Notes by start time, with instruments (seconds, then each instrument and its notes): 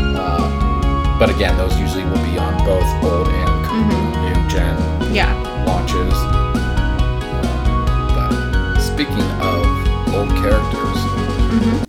Already playing: fingered electric bass C#2, clean electric guitar G#3 F4, steel-string acoustic guitar G#3 C#4 F4 G#4, transistor combo organ C#4 F4 G#4 C#5, soft synth lead F6
0.16 clean electric guitar B3 G#4, soft synth lead D#6, ride
0.26 fingered electric bass C#2, steel-string acoustic guitar C#4 F4 G#4
0.38 fingered electric bass C#2, clean electric guitar G#3 F4, soft synth lead C#6, snare, ride
0.60 fingered electric bass C#2, steel-string acoustic guitar C#3 G#3 C#4 F4 G#4, clean electric guitar A#3 F#4, kick, ride
0.83 fingered electric bass C#2, clean electric guitar C#4 G#4, soft synth lead C#6, kick, ride
0.93 steel-string acoustic guitar C#4 F4 G#4
1.04 fingered electric bass C#2, clean electric guitar B3 G#4, kick, ride
1.26 fingered electric bass C#2, steel-string acoustic guitar C#3 G#3 C#4 F4 G#4, snare, ride
1.49 fingered electric bass C#2, clean electric guitar C#4 A#4, kick, ride
1.70 fingered electric bass D#2, steel-string acoustic guitar F#3 A#3 D#4, clean electric guitar A#3 F#4, transistor combo organ D#4 F#4 A#4 D#5, kick, ride
1.74 steel-string acoustic guitar F#4
1.93 clean electric guitar C#4 A#4, ride
2.03 fingered electric bass D#2, steel-string acoustic guitar A#3 D#4 F#4
2.15 fingered electric bass D#2, clean electric guitar A#3 F4, snare, ride
2.36 fingered electric bass D#2, steel-string acoustic guitar D#3 F#3 A#3 D#4 F#4, clean electric guitar A#3 F#4, soft synth lead G#5, ride
2.59 fingered electric bass D#2, clean electric guitar D#4 G#4, soft synth lead A#5, kick, ride
2.69 steel-string acoustic guitar A#3 D#4 F#4
2.81 fingered electric bass D#2, clean electric guitar B3 G#4, kick, ride
3.02 fingered electric bass D#2, steel-string acoustic guitar D#3 F#3 A#3 D#4 F#4, soft synth lead C#6, snare, ride
3.25 fingered electric bass C#2, clean electric guitar C#4 A#4, soft synth lead C#6, kick, ride
3.45 fingered electric bass D#2, steel-string acoustic guitar F#3 A#3 D#4 F#4, clean electric guitar A#3 F#4, soft synth lead C#6, kick, ride
3.69 clean electric guitar B3 G#4, soft synth lead B5, ride
3.78 fingered electric bass D#2, steel-string acoustic guitar A#3 D#4 F#4
3.91 fingered electric bass D#2, clean electric guitar A#3 F4, soft synth lead A#5, snare, ride
4.12 fingered electric bass D#2, steel-string acoustic guitar D#3 F#3 A#3 D#4 F#4, clean electric guitar A#3 F#4, soft synth lead A#5, ride
4.35 fingered electric bass D#2, clean electric guitar D#4 A#4, kick, ride
4.45 steel-string acoustic guitar A#3 D#4 F#4
4.57 fingered electric bass D#2, clean electric guitar C#4 A#4, kick, ride
4.77 fingered electric bass D#2, steel-string acoustic guitar D#3 F#3 A#3 D#4 F#4, snare
4.99 fingered electric bass B1, steel-string acoustic guitar B2 F#3 B3 D#4 F#4, transistor combo organ D#4 F#4 B4 D#5, clean electric guitar D#4 B4, snare
5.11 snare
5.22 clean electric guitar B3 F#4, kick, ride, tambourine
5.44 clean electric guitar B3 G#4, ride, tambourine
5.55 fingered electric bass B1, steel-string acoustic guitar B3 D#4 F#4
5.67 fingered electric bass B1, clean electric guitar B3 F4, snare, ride, tambourine
5.89 fingered electric bass B1, steel-string acoustic guitar B2 F#3 B3 D#4 F#4, clean electric guitar A#3 F#4, soft synth lead C#6, ride, tambourine
6.11 fingered electric bass B1, clean electric guitar B3 G#4, soft synth lead D#6, kick, ride, tambourine
6.21 steel-string acoustic guitar B3 D#4 F#4
6.33 fingered electric bass B1, clean electric guitar B3 G#4, kick, ride, tambourine
6.55 fingered electric bass B1, steel-string acoustic guitar B2 F#3 B3 D#4 F#4, soft synth lead F#6, snare, ride, tambourine
6.77 fingered electric bass A#1, clean electric guitar C#4 A#4, soft synth lead F#6, kick, ride, tambourine
6.99 fingered electric bass B1, steel-string acoustic guitar F#3 B3 D#4 F#4, clean electric guitar B3 F#4, kick, ride, tambourine
7.21 clean electric guitar B3 G#4, ride, tambourine
7.31 fingered electric bass B1, steel-string acoustic guitar B3 D#4 F#4
7.43 fingered electric bass B1, clean electric guitar B3 F4, snare, ride, tambourine
7.65 fingered electric bass B1, steel-string acoustic guitar B2 F#3 B3 D#4 F#4, clean electric guitar A#3 F#4, soft synth lead C#6, kick, ride, tambourine
7.87 fingered electric bass B1, clean electric guitar B3 G#4, soft synth lead D#6, kick, ride, tambourine
7.98 steel-string acoustic guitar B3 D#4 F#4
8.09 fingered electric bass B1, clean electric guitar B3 G#4, kick, ride, tambourine
8.30 fingered electric bass B1, steel-string acoustic guitar B2 F#3 B3 D#4 F#4, soft synth lead F#6, snare, ride, tambourine
8.53 fingered electric bass F1, clean electric guitar C#4 A#4, soft synth lead F#6, kick, ride
8.74 fingered electric bass F#1, steel-string acoustic guitar F#3 A#3 C#4 G#4, clean electric guitar A#3 F#4, transistor combo organ F#4 G#4 A#4 C#5, kick, ride
8.97 clean electric guitar B3 G#4, ride, tambourine
9.08 fingered electric bass F#1, steel-string acoustic guitar F#3 A#3 C#4 G#4
9.20 fingered electric bass F#1, clean electric guitar G#3 F4, snare, ride, tambourine
9.40 fingered electric bass F#1, steel-string acoustic guitar F#2 C#3 F#3 A#3 C#4 G#4, clean electric guitar A#3 F#4, soft synth lead C#6, ride, tambourine
9.63 fingered electric bass F#1, clean electric guitar C#4 G#4, kick, ride, tambourine
9.74 steel-string acoustic guitar F#3 A#3 C#4 G#4
9.85 fingered electric bass F#1, clean electric guitar B3 G#4, kick, ride, tambourine
10.07 fingered electric bass F#1, steel-string acoustic guitar F#2 C#3 F#3 A#3 C#4 G#4, soft synth lead D#6, snare, ride, tambourine
10.29 fingered electric bass F1, clean electric guitar C#4 A#4, kick, ride, tambourine
10.51 fingered electric bass F#1, steel-string acoustic guitar F#3 A#3 C#4 G#4, clean electric guitar C#4 G#4, soft synth lead C#6, kick, snare, tambourine
10.62 snare
10.73 clean electric guitar C#4 A#4, snare, tambourine
10.83 fingered electric bass F#1, steel-string acoustic guitar F#3 A#3 C#4 G#4, snare
10.95 fingered electric bass F#1, clean electric guitar A#3 F#4, snare, tambourine
11.06 snare
11.17 fingered electric bass F#1, steel-string acoustic guitar F#2 C#3 F#3 A#3 C#4 G#4, clean electric guitar B3 G#4, snare, tambourine
11.28 snare
11.38 fingered electric bass F#1, clean electric guitar A#3 F#4, kick, snare, tambourine
11.49 steel-string acoustic guitar A#3 C#4 G#4, snare
11.53 steel-string acoustic guitar F#3
11.61 fingered electric bass F#1, clean electric guitar C#4 A#4, snare, tambourine
11.72 snare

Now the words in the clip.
Uh, but again, those usually will be on both old and Mm-hmm. you know new gen Yeah. launches. Um, but speaking of old characters Mm-hmm.